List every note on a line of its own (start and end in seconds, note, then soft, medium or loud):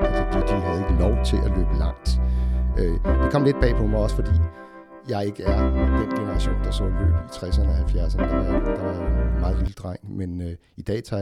0.00 0.32 E1 loud
0.00 0.30 G3 medium
0.00 0.32 E4 medium
0.00 0.33 F#4 medium
0.04 0.33 D5 medium
0.32 0.52 E1 loud
0.32 2.69 G3 medium
0.32 2.70 E4 medium
0.38 2.72 F#4 medium
0.38 2.74 B4 medium
0.88 1.53 B1 loud
1.56 1.73 G1 medium
1.72 1.88 B1 loud
2.06 2.71 B1 medium
2.74 3.05 E1 loud
3.05 3.25 C2 loud
3.05 5.42 G3 medium
3.05 5.43 C4 medium
3.11 5.45 E4 medium
3.11 5.46 C5 medium
3.61 4.26 G1 loud
4.30 4.43 E2 medium
5.46 5.78 C2 loud
5.46 5.76 G3 medium
5.46 5.78 C4 medium
5.46 5.79 E4 medium
5.51 5.80 E5 medium
5.78 5.98 C2 loud
5.78 8.15 G3 medium
5.78 8.16 C4 medium
5.84 8.18 E4 medium
5.84 8.19 C5 medium
6.34 6.99 G1 loud
7.03 7.16 E2 medium
7.52 7.82 C2 loud
7.86 8.51 G1 medium
8.19 8.49 G3 medium
8.19 8.50 C4 medium
8.19 8.51 E4 medium
8.23 8.52 E5 medium
8.51 8.71 D#1 loud
8.51 9.68 G3 medium
8.51 9.68 D4 medium
8.57 9.68 D#4 medium
8.57 9.68 A#4 medium
9.07 9.68 A#1 loud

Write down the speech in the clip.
Altså, de, de havde ikke lov til at løbe langt. Øh, det kom lidt bag på mig også, fordi jeg ikke er den generation, der så løb i 60'erne og 70'erne. Der var jeg, der var jeg en meget lille dreng, men øh, i dag tager